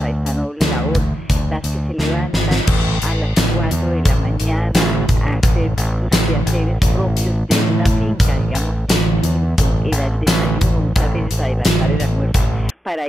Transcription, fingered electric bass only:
Already playing: D2
0.60 D2
1.30 D2
1.64 D2
1.98 D2
2.33 G#1
2.68 A1
3.02 A1
3.37 A1
3.71 E2
4.05 A1
4.40 A1
4.75 A1
5.09 A1
5.43 A1
5.77 A1
6.11 A1
6.46 A1
6.82 A1
7.50 A2
8.20 A1
8.54 A1
8.88 A1
9.23 E2
9.58 A1
9.92 A1
10.26 A1
10.62 A1
10.96 A1
11.31 A1
11.65 A1
12.00 A1
12.34 A1

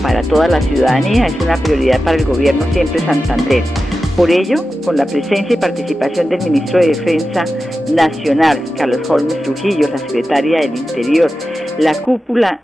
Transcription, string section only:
Already playing: D3
0.09 A#3 C4 E4
1.93 D#3 G3 F4 D5
4.29 F3 G#3 D5 G5
6.40 C3 A#3
8.51 E4
10.35 D#3 G3 F4

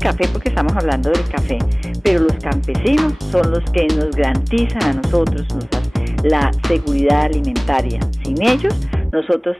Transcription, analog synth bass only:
0.00 A#1
0.23 A#1
0.46 A#1
0.92 A#1
1.15 A#1
1.38 G#1
1.60 A#1
1.83 A#1
2.06 A#1
2.29 A#1
2.75 A#1
2.98 A#1
3.21 G#1
3.44 A#1
3.66 A#1
3.89 A#1
4.12 A#1
4.58 A#1
4.81 A#1
5.04 G#1
5.27 A#1
5.50 A#1
5.73 A#1
5.95 A#1
6.41 A#1
6.64 A#1
6.87 G#1
7.10 A#1
7.33 A#1
7.56 A#1
7.79 A#1
8.25 A#1
8.48 A#1
8.70 C#2
8.93 D#2

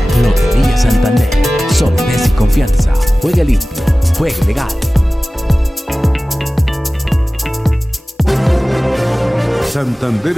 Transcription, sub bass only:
0.09 E1
0.51 E1
0.91 E1
1.32 E1
1.86 E2
2.25 E1
2.68 E1
3.06 E1
3.48 E1
4.02 E2

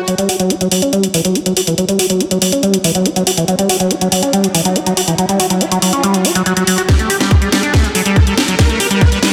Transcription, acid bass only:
0.08 F#3
0.18 G3
0.29 F#4
0.40 F#3
0.50 F#4
0.61 F#3
0.72 F#3
0.82 C#4
0.93 G3
1.03 F#3
1.14 E3
1.25 F#3
1.35 F#4
1.46 F#3
1.57 F#4
1.67 E3
1.78 F#3
1.89 G3
1.99 F#4
2.10 F#3
2.21 F#4
2.31 F#3
2.42 F#3
2.52 C#4
2.63 G3
2.74 F#3
2.84 E3
2.95 F#3
3.06 F#4
3.16 F#3
3.27 F#4
3.38 E3
3.48 F#3
3.59 G3
3.69 F#4
3.80 F#3
3.91 F#4
4.01 F#3
4.12 F#3
4.23 C#4
4.33 G3
4.44 F#3
4.55 E3
4.65 F#3
4.76 F#4
4.86 F#3
4.97 F#4
5.08 E3
5.18 F#3
5.29 G3
5.40 F#4
5.50 F#3
5.61 F#4
5.72 F#3
5.82 F#3
5.93 C#4
6.03 G3
6.14 F#3
6.25 F#4
6.35 F#3
6.46 F#3
6.57 F#3
6.67 F#3
6.78 F#4
6.89 G3
6.99 A3
7.10 G4
7.20 G3
7.31 G4
7.42 G3
7.52 G3
7.63 D4
7.74 A3
7.84 G3
7.95 F#3
8.06 G3
8.16 G4
8.27 G3
8.38 G4
8.48 F#3
8.59 G3
8.69 A3
8.80 G4
8.91 G3
9.01 G4
9.12 G3
9.23 G3

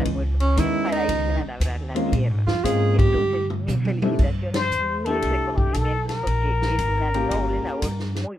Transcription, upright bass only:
0.05 C#2
0.57 D#2
1.08 C#2
1.43 muted upright bass stroke
1.60 D#2
2.12 A#2
2.30 G#2
2.46 F2
2.64 G#2
3.14 G2
3.68 B2
4.19 G2
4.71 E2
5.23 C2
5.75 B1
6.27 A#1
6.79 G#1
7.31 G1
7.64 muted upright bass stroke
7.82 G2

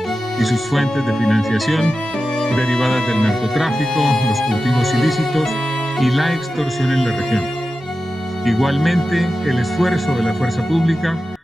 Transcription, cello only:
0.05 A2
0.75 A2
1.44 A2
2.13 B2
2.89 B2
3.68 C3
4.51 C#3
5.44 C#3
6.53 C#3
7.84 F#2

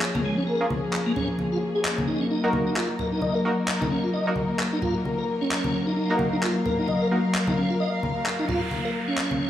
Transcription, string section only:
Already playing: F3 A#3 C#4 G#4
2.31 F#3 D#4 A#4
5.97 F5

